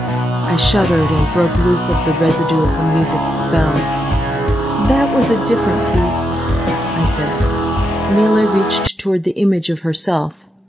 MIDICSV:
0, 0, Header, 1, 5, 480
1, 0, Start_track
1, 0, Tempo, 732601
1, 49, Time_signature, 4, 2, 24, 8
1, 5813, End_track
2, 0, Start_track
2, 0, Title_t, "Tonewheel organ"
2, 0, Program_c, 0, 16
2, 0, Note_on_c, 0, 59, 65
2, 0, Note_on_c, 0, 63, 60
2, 0, Note_on_c, 0, 66, 71
2, 1716, Note_off_c, 0, 59, 0
2, 1716, Note_off_c, 0, 63, 0
2, 1717, Note_off_c, 0, 66, 0
2, 1726, Note_on_c, 0, 68, 69
2, 1728, Note_on_c, 0, 64, 57
2, 1733, Note_on_c, 0, 61, 65
2, 3871, Note_off_c, 0, 61, 0
2, 3886, Note_on_c, 0, 59, 61
2, 5778, Note_off_c, 0, 68, 0
2, 5779, Note_off_c, 0, 64, 0
2, 5785, Note_off_c, 0, 59, 0
2, 5813, End_track
3, 0, Start_track
3, 0, Title_t, "Distorted electric guitar"
3, 0, Program_c, 1, 30
3, 53, Note_on_c, 1, 47, 63
3, 289, Note_on_c, 1, 63, 56
3, 539, Note_on_c, 1, 66, 65
3, 772, Note_off_c, 1, 63, 0
3, 779, Note_on_c, 1, 63, 69
3, 1020, Note_on_c, 1, 59, 74
3, 1253, Note_off_c, 1, 47, 0
3, 1253, Note_off_c, 1, 63, 0
3, 1261, Note_on_c, 1, 63, 63
3, 1499, Note_on_c, 1, 71, 74
3, 1736, Note_off_c, 1, 59, 0
3, 1736, Note_off_c, 1, 66, 0
3, 1736, Note_off_c, 1, 71, 0
3, 1736, Note_on_c, 1, 37, 61
3, 1737, Note_off_c, 1, 63, 0
3, 1967, Note_off_c, 1, 37, 0
3, 1974, Note_on_c, 1, 37, 65
3, 2212, Note_on_c, 1, 49, 61
3, 2454, Note_on_c, 1, 56, 69
3, 2688, Note_off_c, 1, 49, 0
3, 2696, Note_on_c, 1, 49, 67
3, 2931, Note_on_c, 1, 44, 76
3, 3164, Note_off_c, 1, 49, 0
3, 3172, Note_on_c, 1, 49, 60
3, 3174, Note_off_c, 1, 37, 0
3, 3410, Note_on_c, 1, 64, 77
3, 3642, Note_off_c, 1, 56, 0
3, 3650, Note_on_c, 1, 56, 57
3, 3891, Note_off_c, 1, 56, 0
3, 3891, Note_off_c, 1, 64, 0
3, 3892, Note_off_c, 1, 44, 0
3, 3892, Note_off_c, 1, 49, 0
3, 3895, Note_on_c, 1, 40, 60
3, 4136, Note_on_c, 1, 56, 63
3, 4376, Note_on_c, 1, 59, 66
3, 4601, Note_off_c, 1, 56, 0
3, 4609, Note_on_c, 1, 56, 71
3, 4855, Note_on_c, 1, 52, 66
3, 5088, Note_off_c, 1, 56, 0
3, 5091, Note_off_c, 1, 40, 0
3, 5096, Note_on_c, 1, 56, 63
3, 5335, Note_on_c, 1, 64, 72
3, 5564, Note_off_c, 1, 59, 0
3, 5572, Note_on_c, 1, 59, 52
3, 5809, Note_off_c, 1, 52, 0
3, 5809, Note_off_c, 1, 59, 0
3, 5810, Note_off_c, 1, 56, 0
3, 5810, Note_off_c, 1, 64, 0
3, 5813, End_track
4, 0, Start_track
4, 0, Title_t, "Picked electric bass"
4, 0, Program_c, 2, 34
4, 50, Note_on_c, 2, 35, 85
4, 265, Note_off_c, 2, 35, 0
4, 292, Note_on_c, 2, 35, 74
4, 506, Note_off_c, 2, 35, 0
4, 531, Note_on_c, 2, 30, 81
4, 746, Note_off_c, 2, 30, 0
4, 775, Note_on_c, 2, 33, 85
4, 988, Note_off_c, 2, 33, 0
4, 1016, Note_on_c, 2, 35, 91
4, 1229, Note_off_c, 2, 35, 0
4, 1252, Note_on_c, 2, 35, 92
4, 1467, Note_off_c, 2, 35, 0
4, 1494, Note_on_c, 2, 36, 80
4, 1708, Note_off_c, 2, 36, 0
4, 1733, Note_on_c, 2, 25, 85
4, 1948, Note_off_c, 2, 25, 0
4, 1976, Note_on_c, 2, 25, 77
4, 2189, Note_off_c, 2, 25, 0
4, 2215, Note_on_c, 2, 25, 80
4, 2429, Note_off_c, 2, 25, 0
4, 2457, Note_on_c, 2, 32, 80
4, 2670, Note_off_c, 2, 32, 0
4, 2694, Note_on_c, 2, 35, 87
4, 2908, Note_off_c, 2, 35, 0
4, 2936, Note_on_c, 2, 25, 94
4, 3150, Note_off_c, 2, 25, 0
4, 3175, Note_on_c, 2, 25, 89
4, 3389, Note_off_c, 2, 25, 0
4, 3415, Note_on_c, 2, 25, 84
4, 3629, Note_off_c, 2, 25, 0
4, 3653, Note_on_c, 2, 27, 85
4, 3868, Note_off_c, 2, 27, 0
4, 3893, Note_on_c, 2, 28, 77
4, 4108, Note_off_c, 2, 28, 0
4, 4132, Note_on_c, 2, 28, 83
4, 4347, Note_off_c, 2, 28, 0
4, 4369, Note_on_c, 2, 35, 71
4, 4585, Note_off_c, 2, 35, 0
4, 4610, Note_on_c, 2, 25, 81
4, 4825, Note_off_c, 2, 25, 0
4, 4847, Note_on_c, 2, 28, 90
4, 5063, Note_off_c, 2, 28, 0
4, 5086, Note_on_c, 2, 28, 93
4, 5302, Note_off_c, 2, 28, 0
4, 5813, End_track
5, 0, Start_track
5, 0, Title_t, "Drums"
5, 58, Note_on_c, 9, 46, 48
5, 124, Note_off_c, 9, 46, 0
5, 416, Note_on_c, 9, 36, 75
5, 481, Note_off_c, 9, 36, 0
5, 538, Note_on_c, 9, 46, 49
5, 544, Note_on_c, 9, 38, 96
5, 603, Note_off_c, 9, 46, 0
5, 609, Note_off_c, 9, 38, 0
5, 775, Note_on_c, 9, 36, 76
5, 841, Note_off_c, 9, 36, 0
5, 1011, Note_on_c, 9, 46, 53
5, 1014, Note_on_c, 9, 36, 108
5, 1077, Note_off_c, 9, 46, 0
5, 1080, Note_off_c, 9, 36, 0
5, 1253, Note_on_c, 9, 36, 69
5, 1319, Note_off_c, 9, 36, 0
5, 1494, Note_on_c, 9, 46, 46
5, 1500, Note_on_c, 9, 38, 104
5, 1560, Note_off_c, 9, 46, 0
5, 1566, Note_off_c, 9, 38, 0
5, 1733, Note_on_c, 9, 36, 87
5, 1799, Note_off_c, 9, 36, 0
5, 1973, Note_on_c, 9, 46, 42
5, 2039, Note_off_c, 9, 46, 0
5, 2334, Note_on_c, 9, 36, 78
5, 2400, Note_off_c, 9, 36, 0
5, 2457, Note_on_c, 9, 46, 44
5, 2463, Note_on_c, 9, 38, 97
5, 2523, Note_off_c, 9, 46, 0
5, 2529, Note_off_c, 9, 38, 0
5, 2695, Note_on_c, 9, 36, 83
5, 2761, Note_off_c, 9, 36, 0
5, 2936, Note_on_c, 9, 36, 100
5, 2939, Note_on_c, 9, 46, 45
5, 3002, Note_off_c, 9, 36, 0
5, 3005, Note_off_c, 9, 46, 0
5, 3175, Note_on_c, 9, 36, 74
5, 3241, Note_off_c, 9, 36, 0
5, 3414, Note_on_c, 9, 46, 50
5, 3420, Note_on_c, 9, 38, 116
5, 3479, Note_off_c, 9, 46, 0
5, 3485, Note_off_c, 9, 38, 0
5, 3891, Note_on_c, 9, 46, 49
5, 3893, Note_on_c, 9, 36, 99
5, 3956, Note_off_c, 9, 46, 0
5, 3958, Note_off_c, 9, 36, 0
5, 4252, Note_on_c, 9, 36, 71
5, 4317, Note_off_c, 9, 36, 0
5, 4367, Note_on_c, 9, 46, 45
5, 4373, Note_on_c, 9, 38, 94
5, 4432, Note_off_c, 9, 46, 0
5, 4438, Note_off_c, 9, 38, 0
5, 4611, Note_on_c, 9, 36, 85
5, 4677, Note_off_c, 9, 36, 0
5, 4850, Note_on_c, 9, 36, 107
5, 4850, Note_on_c, 9, 46, 50
5, 4915, Note_off_c, 9, 36, 0
5, 4916, Note_off_c, 9, 46, 0
5, 5089, Note_on_c, 9, 36, 71
5, 5155, Note_off_c, 9, 36, 0
5, 5813, End_track
0, 0, End_of_file